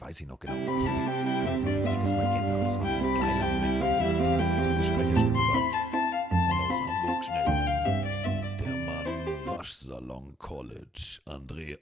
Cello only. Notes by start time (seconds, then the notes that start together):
0.47 C3
1.66 G2
2.83 C2
4.00 E2
5.16 A2
6.31 F2
7.47 D2
7.86 G2
8.25 G2
8.65 C3